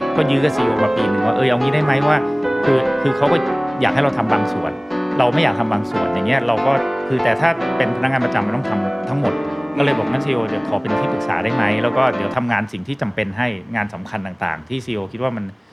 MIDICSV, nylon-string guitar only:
0, 0, Header, 1, 2, 480
1, 0, Start_track
1, 0, Key_signature, 1, "major"
1, 0, Tempo, 412939
1, 1141, Time_signature, 4, 2, 24, 8
1, 14345, End_track
2, 0, Start_track
2, 0, Title_t, "Nylon-string guitar"
2, 0, Program_c, 0, 24
2, 0, Note_on_c, 0, 50, 56
2, 0, Note_on_c, 0, 60, 54
2, 0, Note_on_c, 0, 64, 54
2, 0, Note_on_c, 0, 66, 66
2, 153, Note_off_c, 0, 50, 0
2, 188, Note_on_c, 0, 45, 55
2, 623, Note_off_c, 0, 60, 0
2, 625, Note_off_c, 0, 64, 0
2, 629, Note_off_c, 0, 66, 0
2, 661, Note_on_c, 0, 60, 46
2, 668, Note_on_c, 0, 64, 54
2, 675, Note_on_c, 0, 66, 56
2, 970, Note_off_c, 0, 60, 0
2, 975, Note_off_c, 0, 64, 0
2, 977, Note_off_c, 0, 66, 0
2, 1122, Note_off_c, 0, 45, 0
2, 1140, Note_on_c, 0, 55, 53
2, 1142, Note_on_c, 0, 59, 55
2, 1151, Note_on_c, 0, 62, 54
2, 1151, Note_on_c, 0, 66, 57
2, 1619, Note_off_c, 0, 59, 0
2, 1622, Note_off_c, 0, 62, 0
2, 1624, Note_off_c, 0, 66, 0
2, 1861, Note_on_c, 0, 62, 53
2, 1865, Note_on_c, 0, 65, 53
2, 1872, Note_on_c, 0, 68, 65
2, 2080, Note_off_c, 0, 55, 0
2, 2102, Note_on_c, 0, 52, 51
2, 2305, Note_off_c, 0, 62, 0
2, 2305, Note_off_c, 0, 65, 0
2, 2310, Note_off_c, 0, 68, 0
2, 2339, Note_on_c, 0, 62, 59
2, 2342, Note_on_c, 0, 65, 57
2, 2350, Note_on_c, 0, 68, 64
2, 3025, Note_off_c, 0, 62, 0
2, 3025, Note_off_c, 0, 65, 0
2, 3030, Note_off_c, 0, 68, 0
2, 3041, Note_off_c, 0, 52, 0
2, 3062, Note_on_c, 0, 55, 57
2, 3067, Note_on_c, 0, 45, 55
2, 3073, Note_on_c, 0, 60, 55
2, 3075, Note_on_c, 0, 64, 61
2, 3541, Note_off_c, 0, 55, 0
2, 3546, Note_off_c, 0, 64, 0
2, 3547, Note_off_c, 0, 60, 0
2, 3781, Note_on_c, 0, 54, 55
2, 3790, Note_on_c, 0, 60, 54
2, 4004, Note_off_c, 0, 45, 0
2, 4020, Note_on_c, 0, 50, 59
2, 4466, Note_off_c, 0, 54, 0
2, 4470, Note_off_c, 0, 60, 0
2, 4514, Note_on_c, 0, 54, 56
2, 4516, Note_on_c, 0, 60, 52
2, 4526, Note_on_c, 0, 63, 62
2, 4953, Note_off_c, 0, 54, 0
2, 4955, Note_off_c, 0, 60, 0
2, 4957, Note_off_c, 0, 63, 0
2, 4960, Note_off_c, 0, 50, 0
2, 4986, Note_on_c, 0, 43, 53
2, 4992, Note_on_c, 0, 54, 54
2, 4996, Note_on_c, 0, 59, 52
2, 5005, Note_on_c, 0, 62, 59
2, 5468, Note_off_c, 0, 54, 0
2, 5468, Note_off_c, 0, 59, 0
2, 5474, Note_off_c, 0, 62, 0
2, 5702, Note_on_c, 0, 54, 53
2, 5708, Note_on_c, 0, 59, 60
2, 5717, Note_on_c, 0, 62, 64
2, 5923, Note_off_c, 0, 43, 0
2, 5939, Note_on_c, 0, 50, 56
2, 6147, Note_off_c, 0, 54, 0
2, 6149, Note_off_c, 0, 59, 0
2, 6154, Note_off_c, 0, 62, 0
2, 6187, Note_on_c, 0, 54, 51
2, 6195, Note_on_c, 0, 59, 52
2, 6203, Note_on_c, 0, 62, 57
2, 6870, Note_off_c, 0, 54, 0
2, 6872, Note_off_c, 0, 59, 0
2, 6877, Note_off_c, 0, 62, 0
2, 6880, Note_off_c, 0, 50, 0
2, 6915, Note_on_c, 0, 50, 51
2, 6921, Note_on_c, 0, 60, 52
2, 6928, Note_on_c, 0, 65, 54
2, 6928, Note_on_c, 0, 69, 56
2, 7597, Note_off_c, 0, 60, 0
2, 7598, Note_off_c, 0, 65, 0
2, 7600, Note_off_c, 0, 69, 0
2, 7635, Note_on_c, 0, 59, 53
2, 7641, Note_on_c, 0, 65, 59
2, 7648, Note_on_c, 0, 69, 57
2, 7848, Note_off_c, 0, 50, 0
2, 7869, Note_on_c, 0, 55, 52
2, 8313, Note_off_c, 0, 59, 0
2, 8315, Note_off_c, 0, 65, 0
2, 8319, Note_off_c, 0, 69, 0
2, 8354, Note_on_c, 0, 59, 49
2, 8359, Note_on_c, 0, 65, 52
2, 8362, Note_on_c, 0, 69, 55
2, 8661, Note_off_c, 0, 59, 0
2, 8661, Note_off_c, 0, 65, 0
2, 8664, Note_off_c, 0, 69, 0
2, 8804, Note_off_c, 0, 55, 0
2, 8836, Note_on_c, 0, 48, 51
2, 8844, Note_on_c, 0, 54, 55
2, 8847, Note_on_c, 0, 59, 56
2, 8852, Note_on_c, 0, 64, 60
2, 9312, Note_off_c, 0, 54, 0
2, 9312, Note_off_c, 0, 59, 0
2, 9316, Note_off_c, 0, 64, 0
2, 9540, Note_on_c, 0, 54, 56
2, 9546, Note_on_c, 0, 59, 58
2, 9552, Note_on_c, 0, 64, 61
2, 9766, Note_off_c, 0, 48, 0
2, 9794, Note_on_c, 0, 43, 50
2, 9984, Note_off_c, 0, 54, 0
2, 9988, Note_off_c, 0, 59, 0
2, 9989, Note_off_c, 0, 64, 0
2, 10040, Note_on_c, 0, 54, 53
2, 10049, Note_on_c, 0, 59, 50
2, 10052, Note_on_c, 0, 64, 59
2, 10715, Note_off_c, 0, 54, 0
2, 10716, Note_off_c, 0, 64, 0
2, 10717, Note_off_c, 0, 59, 0
2, 10724, Note_off_c, 0, 43, 0
2, 10746, Note_on_c, 0, 41, 52
2, 10749, Note_on_c, 0, 51, 49
2, 10754, Note_on_c, 0, 57, 54
2, 10759, Note_on_c, 0, 62, 54
2, 11426, Note_off_c, 0, 51, 0
2, 11430, Note_off_c, 0, 57, 0
2, 11431, Note_off_c, 0, 62, 0
2, 11476, Note_on_c, 0, 51, 61
2, 11480, Note_on_c, 0, 57, 60
2, 11485, Note_on_c, 0, 62, 60
2, 11679, Note_off_c, 0, 41, 0
2, 11702, Note_on_c, 0, 48, 56
2, 12150, Note_off_c, 0, 51, 0
2, 12150, Note_off_c, 0, 57, 0
2, 12153, Note_off_c, 0, 62, 0
2, 12184, Note_on_c, 0, 51, 50
2, 12189, Note_on_c, 0, 57, 54
2, 12193, Note_on_c, 0, 62, 51
2, 12491, Note_off_c, 0, 51, 0
2, 12492, Note_off_c, 0, 57, 0
2, 12495, Note_off_c, 0, 62, 0
2, 12636, Note_off_c, 0, 48, 0
2, 12658, Note_on_c, 0, 46, 53
2, 12662, Note_on_c, 0, 53, 50
2, 12668, Note_on_c, 0, 57, 57
2, 12676, Note_on_c, 0, 62, 53
2, 13339, Note_off_c, 0, 53, 0
2, 13344, Note_off_c, 0, 57, 0
2, 13348, Note_off_c, 0, 62, 0
2, 13364, Note_on_c, 0, 53, 54
2, 13370, Note_on_c, 0, 57, 52
2, 13377, Note_on_c, 0, 62, 59
2, 13593, Note_off_c, 0, 46, 0
2, 13613, Note_on_c, 0, 41, 57
2, 14051, Note_off_c, 0, 53, 0
2, 14054, Note_off_c, 0, 57, 0
2, 14058, Note_off_c, 0, 62, 0
2, 14101, Note_on_c, 0, 53, 52
2, 14104, Note_on_c, 0, 57, 49
2, 14107, Note_on_c, 0, 62, 56
2, 14345, Note_off_c, 0, 41, 0
2, 14345, Note_off_c, 0, 53, 0
2, 14345, Note_off_c, 0, 57, 0
2, 14345, Note_off_c, 0, 62, 0
2, 14345, End_track
0, 0, End_of_file